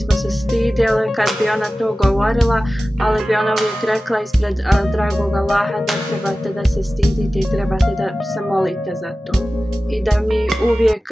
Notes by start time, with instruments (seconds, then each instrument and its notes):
Already playing: reed electric piano D#3 G#3 A#3 G#4 A#4 C5 C#5
0.11 analog synth bass A#1, reed electric piano C3 C#3 G#3 C#5, kick, closed hi-hat
0.49 reed electric piano C5, closed hi-hat
0.87 analog synth bass G1, reed electric piano C#5, closed hi-hat
1.08 reed electric piano C#5
1.26 reed electric piano A#4, clap, closed hi-hat
1.64 closed hi-hat
2.02 analog synth bass G1, reed electric piano C#3 G#3 C4, kick, closed hi-hat
2.41 analog synth bass G#1, reed electric piano C3 F#3 A#3, kick, closed hi-hat
2.79 closed hi-hat
3.00 clean electric guitar F#4 A#4
3.18 analog synth bass C2, clean electric guitar G#4 C5, closed hi-hat
3.39 clean electric guitar C5 D#5
3.56 clap, closed hi-hat
3.95 closed hi-hat
4.33 analog synth bass C2, kick, closed hi-hat
4.72 analog synth bass C#2, reed electric piano D#3 F3 A#3 D#5, kick, closed hi-hat
5.10 reed electric piano C#5, closed hi-hat
5.49 analog synth bass F1, reed electric piano D#5, closed hi-hat
5.70 reed electric piano A#4
5.87 reed electric piano D#3 F3 A#3 C#5, clap, closed hi-hat
6.26 closed hi-hat
6.65 analog synth bass F1, kick, closed hi-hat
7.03 analog synth bass F#1, reed electric piano D#3 G#3 A#3, kick, closed hi-hat
7.41 reed electric piano C#5, closed hi-hat
7.79 analog synth bass A1, reed electric piano F5, kick, closed hi-hat
8.20 reed electric piano D#5
8.58 reed electric piano C#5
9.32 analog synth bass A#1, reed electric piano A#3 G#4 C5, kick, closed hi-hat
9.37 reed electric piano C#5
9.72 closed hi-hat
10.11 analog synth bass C2, kick, closed hi-hat
10.31 clean electric guitar A#4
10.49 clean electric guitar A#4 C#5, cross-stick, closed hi-hat
10.68 clean electric guitar A#4
10.88 closed hi-hat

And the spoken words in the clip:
smo se stidjele kad bi ona to govorila, ali bi ona uvijek rekla ispred a, dragog Allaha, ne trebate da se stidite i trebate da se molite za to i da mi uvijek